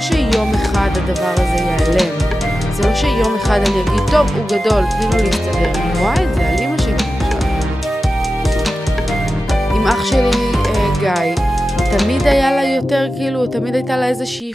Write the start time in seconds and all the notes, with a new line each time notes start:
Already playing: C3 C4 D#4 G4
0.11 C2 C3 C4 D#4 A#4 D#5, kick, closed hi-hat
0.33 G5, snare, clap, closed hi-hat
0.52 C2 C3 C4 D#4 G4 G#5, kick, closed hi-hat
0.65 cross-stick, closed hi-hat
0.74 C2 G2 D#3 G5, kick, closed hi-hat
0.95 closed hi-hat
1.16 D#3 A#4 D#5, closed hi-hat
1.37 D#1 G5, kick, closed hi-hat
1.58 closed hi-hat
1.77 D#1 D#3 D#4 G4 A#4 D#5, kick, closed hi-hat, open hi-hat
1.85 D#3, closed hi-hat
1.90 D#4 G4 A#4, closed hi-hat
1.99 D5, snare, clap, closed hi-hat
2.20 D#1 D#5, kick, closed hi-hat
2.31 cross-stick
2.41 A#1 G2 D#3 F5, closed hi-hat
2.61 closed hi-hat
2.81 G1 G3 G4 B4 D5 G5, kick, closed hi-hat
3.03 G1 B5, kick
3.24 closed hi-hat
3.43 G1 G3 G4 B4 F5 G5, kick, closed hi-hat
3.66 B5, snare, clap, closed hi-hat
3.85 G2 G3 G4 B4 F5 C6, kick, closed hi-hat
3.98 cross-stick, closed hi-hat
4.07 G1 B1 G2 D3 B5, kick, closed hi-hat
4.28 closed hi-hat
4.49 F3 F4 G#4 C5 F5, closed hi-hat
4.70 F1 G#5, kick, closed hi-hat
4.91 closed hi-hat
5.02 closed hi-hat
5.09 F1 F3 F4 G#4 C5 F5, kick, closed hi-hat
5.19 F3 F4, closed hi-hat
5.23 G#4 D5, closed hi-hat
5.33 F2 D#5, snare, clap, closed hi-hat
5.53 F1 F5, kick, closed hi-hat
5.65 cross-stick
5.74 C2 G#2 F3 G5, cross-stick, closed hi-hat
5.95 F5, open hi-hat
6.14 C2 C3 C4 D#4 G4 C5, kick, closed hi-hat
6.37 C2 F5, kick
6.58 closed hi-hat
6.77 C2 C3 C4 D#4 A#4 D#5, kick, closed hi-hat
6.99 G5, snare, clap, closed hi-hat
7.19 C2 C3 C4 D#4 G4 G#5, kick, closed hi-hat
7.31 cross-stick, closed hi-hat
7.41 C2 G2 D#3 G5, kick, closed hi-hat
7.61 closed hi-hat
7.83 D#3 A#4 D#5, closed hi-hat
8.03 D#1 G5, kick, closed hi-hat
8.24 closed hi-hat
8.44 D#1 D#3 D#4 G4 A#4 D#5, kick, closed hi-hat, open hi-hat
8.52 D#3, closed hi-hat
8.56 D#4 G4 A#4, closed hi-hat
8.66 D5, snare, clap, closed hi-hat
8.87 D#1 D#5, kick, closed hi-hat
8.98 cross-stick
9.08 A#1 G2 D#3 F5, closed hi-hat
9.28 closed hi-hat
9.48 G1 G3 G4 B4 D5 G5, kick, closed hi-hat
9.70 G1 B5, kick
9.91 closed hi-hat
10.10 G1 G3 G4 B4 F5 G5, kick, closed hi-hat
10.33 B5, snare, clap, closed hi-hat
10.52 G2 G3 G4 B4 F5 C6, kick, closed hi-hat
10.65 cross-stick, closed hi-hat
10.74 G1 B1 G2 D3 B5, kick, closed hi-hat
10.95 closed hi-hat
11.16 F3 F4 G#4 C5 F5, closed hi-hat
11.37 F1 G#5, kick, closed hi-hat
11.58 closed hi-hat
11.69 closed hi-hat
11.76 F1 F3 F4 G#4 C5 F5, kick, closed hi-hat
11.86 F3 F4, closed hi-hat
11.90 G#4 D5, closed hi-hat
11.99 F2 D#5, snare, clap, closed hi-hat
12.20 F1 F5, kick, closed hi-hat
12.31 cross-stick
12.42 G5
12.62 F5
12.80 C3 G3 C4 D#4 G4 C5
13.03 F5
13.14 C3 C4 D#4 G4
13.44 C3 C4 D#4 G4 D#5
13.55 C3 C4 D#4 F4
13.66 G5
13.87 G#5
14.08 G5